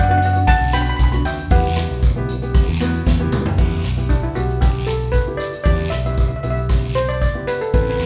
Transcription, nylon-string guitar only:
0.08 B3 D4 F#4
0.34 B3 D4 F#4
0.72 B3 D4 F#4
1.12 B3 D4 F#4
1.50 B3 E4 G4
1.76 B3 E4 G4
2.16 B3 E4 G4
2.42 B3 E4 G4
2.80 B3 E4 F#4 B4
3.07 E5
3.19 B3 E4 G4
3.57 B3 E4 G4
3.97 B3 E4 G4
4.35 B3 E4 G4
5.27 B3 E4 G4
5.65 B3 E4 G4
6.05 B3 E4 G4
6.43 B3 E4 G4
7.34 B3 E4 G4
7.73 C4 E4 A4

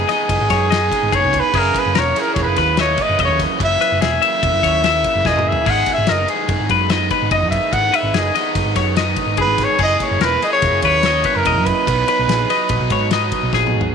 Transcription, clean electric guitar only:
0.09 D#5
0.50 C#5
0.70 D#5
1.12 G#4
1.55 G#4
1.95 A#4
2.17 G#4
2.58 B4
2.79 D#5
3.00 B4
3.20 D#5
3.81 B4
4.01 G#4
4.22 E5
4.63 C#5
4.84 E5
5.26 G#4
5.67 G#4
6.09 A#4
6.30 G#4
6.71 B4
6.90 D#5
7.11 B4
7.32 D#5
7.94 B4
8.14 G#4
8.35 D#5
8.76 C#5
8.97 D#5
9.38 G#4
9.80 G#4
10.21 A#4
10.43 G#4
10.85 B4
11.05 D#5
11.25 B4
11.47 D#5
12.09 B4
12.30 G#4
12.50 D#5
12.92 C#5
13.13 D#5
13.54 G#4

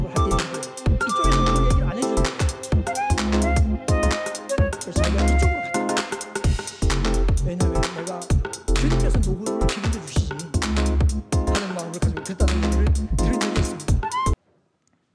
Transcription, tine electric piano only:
0.16 C4 E4 G4 A4
0.31 C4 E4 G4 A4
1.24 C4 E4 G4 A4
1.47 C4 E4 G4 A4
2.02 C4 E4 G4 A4
2.17 C4 E4 G4 A4
3.10 G#3 C4 D#4 F4
3.33 G#3 C4 D#4 F4
3.88 G#3 C4 D#4 F4
4.03 G#3 C4 D#4 F4
4.96 G#3 C4 D#4 F4
5.19 G#3 C4 D#4 F4
5.74 G#3 C4 D#4 F4
5.89 G#3 C4 D#4 F4
6.82 C4 E4 G4 A4
7.05 C4 E4 G4 A4
7.60 C4 E4 G4 A4
7.75 C4 E4 G4 A4
8.68 C4 E4 G4 A4
8.91 C4 E4 G4 A4
9.46 C4 E4 G4 A4
9.61 C4 E4 G4 A4
10.54 G#3 C4 D#4 F4
10.77 G#3 C4 D#4 F4
11.32 G#3 C4 D#4 F4
11.47 G#3 C4 D#4 F4
12.40 G#3 C4 D#4 F4
12.63 G#3 C4 D#4 F4
13.18 G#3 C4 D#4 F4
13.33 G#3 C4 D#4 F4
13.56 G#3 C4 D#4 F4
14.26 C4 E4 G4 A4

